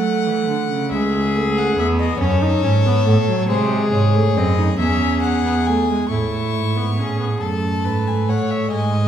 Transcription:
Already playing: cello F#3, viola A3, violin F#5
0.27 cello E3
0.48 cello D3
0.70 cello C#3
0.91 cello C#2, viola G#3, violin G#4 E5
1.36 viola A3
1.58 violin F#5
1.77 cello E2, viola B3, violin E5
2.00 violin D#5
2.20 cello F#2, viola C#4, violin A4 C#5
2.42 viola D#4
2.63 cello G#2, viola C#4
2.86 viola B3
3.06 cello A2, viola A3
3.29 viola F#3
3.49 cello C3, viola G#3, violin G#4 C5
3.92 cello G#2, violin C#5
4.15 viola A3
4.36 cello F#2, viola C4, violin D#5
4.58 viola D#4
4.79 cello E2, viola C#4, violin G#4 E5
5.22 violin F#5
5.45 viola B3
5.66 viola A3, violin G#5
5.90 viola G#3
6.11 cello A2, viola A3, violin E4 C#6
6.54 cello G#2
6.77 viola B3
6.98 cello A2, viola C#4, violin G#4
7.20 viola B3
7.41 cello F#2, viola A3, violin A4 A5
7.85 cello G#2, violin B4
8.07 violin G#5
8.28 cello A2, violin C#5 F#5
8.51 violin E5
8.71 cello G#2, viola G#3, violin D#5 G#5

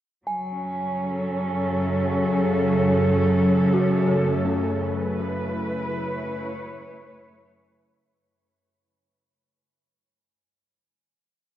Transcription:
0.25 synth drone F#2 C#3, cello section F#3, singing bowl G#5
0.51 cello section C#4
1.09 cello section A4
3.73 synth bell F#4
4.07 synth bell A4
4.18 cello section A3
4.45 synth bell C#4
4.86 cello section B4
5.27 cello section E4
5.94 cello section C#5

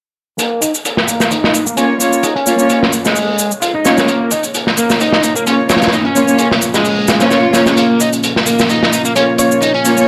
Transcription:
0.39 overdriven electric guitar A#3, analog synth pad A#3 C#4 F4 C#5, closed hi-hat, shaker
0.62 overdriven electric guitar D#4, closed hi-hat, shaker
0.74 closed hi-hat, shaker
0.85 closed hi-hat, shaker
0.97 snare
1.08 overdriven electric guitar A#3, closed hi-hat, shaker
1.20 snare, shaker
1.31 overdriven electric guitar D#4, closed hi-hat, shaker
1.44 snare
1.54 overdriven electric guitar D#4, closed hi-hat, shaker
1.66 overdriven electric guitar A#3, shaker
1.77 string section A#3 C#4 F4 C#5, overdriven electric guitar C#4, closed hi-hat, shaker
2.00 string section A#3 C#4 F4 C#5, closed hi-hat, shaker
2.13 shaker
2.23 overdriven electric guitar D#4, closed hi-hat, shaker
2.36 overdriven electric guitar C#4, closed hi-hat
2.47 string section A#3 C#4 F4 C#5, closed hi-hat, shaker
2.59 string section A#3 C#4 F4 C#5, shaker
2.70 overdriven electric guitar C#4, closed hi-hat, shaker
2.83 snare
2.93 closed hi-hat, shaker
3.05 overdriven electric guitar G#3, snare, shaker
3.16 open hi-hat, shaker
3.39 closed hi-hat, shaker
3.51 shaker
3.62 overdriven electric guitar F4, closed hi-hat, shaker
3.75 overdriven electric guitar D#4
3.85 string section A#3 C#4 F4 C#5, snare, closed hi-hat, shaker
3.97 overdriven electric guitar G#3, snare, shaker
4.08 overdriven electric guitar A#3, closed hi-hat, shaker
4.31 overdriven electric guitar D#4, closed hi-hat, shaker
4.43 closed hi-hat, shaker
4.54 closed hi-hat, shaker
4.67 snare
4.77 overdriven electric guitar A#3, closed hi-hat, shaker
4.90 snare, shaker
5.00 overdriven electric guitar D#4, closed hi-hat, shaker
5.12 snare
5.23 overdriven electric guitar D#4, closed hi-hat, shaker
5.36 overdriven electric guitar A#3, shaker
5.47 string section A#3 C#4 F4 C#5, overdriven electric guitar C#4, closed hi-hat, shaker
5.69 string section A#3 C#4 F4 C#5, snare, closed hi-hat, shaker
5.76 snare, closed hi-hat
5.82 snare, closed hi-hat, shaker
5.87 snare, closed hi-hat
5.92 overdriven electric guitar D#4, closed hi-hat, shaker
6.05 overdriven electric guitar C#4, closed hi-hat
6.16 string section A#3 C#4 F4 C#5, closed hi-hat, shaker
6.28 string section A#3 C#4 F4 C#5, shaker
6.38 overdriven electric guitar C#4, closed hi-hat, shaker
6.51 snare
6.61 closed hi-hat, shaker
6.74 overdriven electric guitar G#3, snare, shaker
6.85 open hi-hat, shaker
7.08 snare, shaker
7.20 string section A#3 C#4 F4 C5, overdriven electric guitar C#4, snare, closed hi-hat, shaker
7.31 string section A#3 C#4 F4 C#5, overdriven electric guitar F4, snare, shaker
7.44 overdriven electric guitar F4
7.53 string section A#3 C#4 F4 C#5, overdriven electric guitar C#4, snare, closed hi-hat, shaker
7.66 overdriven electric guitar G#3, snare, shaker
7.77 overdriven electric guitar A#3, analog synth pad F5, closed hi-hat, shaker
8.00 overdriven electric guitar D#4, closed hi-hat, shaker
8.13 closed hi-hat, shaker
8.23 closed hi-hat, shaker
8.36 snare
8.46 overdriven electric guitar A#3, closed hi-hat, shaker
8.59 snare, shaker
8.70 overdriven electric guitar D#4, closed hi-hat, shaker
8.83 snare
8.93 overdriven electric guitar D#4, closed hi-hat, shaker
9.05 overdriven electric guitar A#3, shaker
9.16 string section A#3 C#4 F4 C#5, overdriven electric guitar C#4, closed hi-hat, shaker
9.38 string section A#3 C#4 F4 C#5, synth pluck C#5, closed hi-hat, shaker
9.51 shaker
9.62 overdriven electric guitar D#4, closed hi-hat, shaker
9.74 overdriven electric guitar C#4, closed hi-hat
9.85 string section A#3 C#4 F4 C#5, closed hi-hat, shaker
9.97 string section A#3 C#4 F4 C#5, shaker

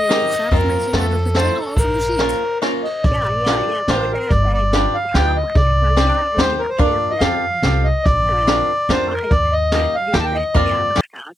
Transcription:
Already playing: accordion D#5
0.09 five-string banjo C4 D#4 G4 A#4, snare, ride
0.33 ride
0.51 upright bass F2, five-string banjo A#3 C4 F4 A#4, accordion A#4, kick, ride
0.93 upright bass F2, five-string banjo A3 C4 F4 A4, accordion A4, snare, ride
1.35 five-string banjo A3 C4 F4 A4, accordion C5, snare, ride
1.60 accordion A4
1.76 upright bass A#1, accordion A#4, kick, ride
2.19 five-string banjo A#3 C#4 F4 A#4, snare, ride
2.62 five-string banjo A#3 C#4 F4 A#4, snare, ride
2.83 accordion D#5, ride
3.03 upright bass A#1, accordion D5, kick, closed hi-hat
3.46 five-string banjo D4 F4 G4 A#4, snare, closed hi-hat
3.88 upright bass A1, five-string banjo D4 F4 G4 A#4, accordion C5, snare, closed hi-hat
4.12 accordion A#4
4.30 upright bass G1, accordion D5, kick, closed hi-hat
4.53 accordion D5
4.73 five-string banjo D4 F4 G4 B4, snare, closed hi-hat
4.95 accordion F5
5.14 upright bass D2, five-string banjo D4 F4 G4 B4, accordion G5, snare, closed hi-hat
5.36 accordion D#5
5.55 upright bass C2, accordion D5, kick, closed hi-hat
5.97 five-string banjo C4 D#4 G4 C5, snare, closed hi-hat
6.37 upright bass D#2, five-string banjo C4 D#4 G4 C5, accordion C5, snare, closed hi-hat
6.59 accordion A#4
6.69 accordion C5
6.78 upright bass F2, five-string banjo A#3 D4 F4 A#4, accordion D5, kick, closed hi-hat
7.10 accordion D#5
7.19 upright bass F2, five-string banjo C4 F4 G4 A4, accordion F5, snare, closed hi-hat
7.62 upright bass C2, five-string banjo C4 F4 G4 A4, snare, closed hi-hat
7.84 accordion D#5
8.04 upright bass A#1, accordion D5, kick, closed hi-hat
8.47 five-string banjo C4 D4 F4 A#4, snare, closed hi-hat
8.89 upright bass F2, five-string banjo C4 D4 F4 A#4, accordion C5, snare, closed hi-hat
9.13 accordion A#4
9.31 upright bass D#2, accordion D5, kick, closed hi-hat
9.53 accordion D#5
9.72 five-string banjo A#3 D#4 G4 A#4, snare, closed hi-hat
9.95 accordion F5
10.13 upright bass D#2, five-string banjo A#3 D#4 G4 A#4, accordion G5, snare, closed hi-hat
10.20 accordion A5
10.25 accordion G5
10.35 accordion D#5
10.54 upright bass F2, five-string banjo A#3 C4 F4 A#4, accordion D5, kick, closed hi-hat
10.95 upright bass F2, five-string banjo A3 C4 F4 G4, snare, closed hi-hat

